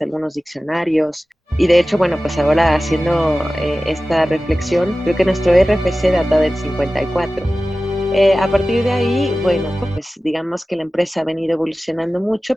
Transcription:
1.51 double bass section D2, cello section D3, french horn section A3, viola section D5, violin section D5 F#5, taiko
2.27 french horn section E4
2.65 taiko
3.02 french horn section D4
3.77 french horn section D4
4.49 double bass section B1, cello section B2, french horn section B3, violin section D5 F#5, viola section D5, taiko
5.24 french horn section F#4
5.62 taiko
5.99 french horn section D4
6.47 french horn section F#4
7.44 double bass section G1, cello section G2, french horn section G4, viola section B4, violin section D5 G5, taiko
8.54 taiko
8.90 french horn section G4
9.64 french horn section D4

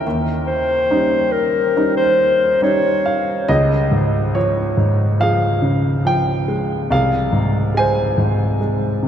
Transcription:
Already playing: grand piano A#4 G5
0.06 grand piano D#2
0.47 clarinet C5
0.91 grand piano G3 C#4 D#4
1.32 clarinet A#4
1.76 grand piano G3 C#4 D#4
1.97 clarinet C5
2.62 grand piano G3 C#4 D#4, clarinet C#5
3.06 grand piano F5
3.48 grand piano C#2 G#4 D#5
3.91 grand piano G#2
4.34 grand piano F3 C#5
4.77 grand piano G#2
5.20 grand piano F3 G#4 F5
5.62 grand piano C#3
6.05 grand piano F3 G5
6.48 grand piano G#3
6.91 grand piano C2 G#4 F5
7.32 grand piano G#2
7.74 grand piano G#3 G#5
7.79 grand piano C5
8.18 grand piano G#2
8.61 grand piano G#3
9.03 grand piano C3

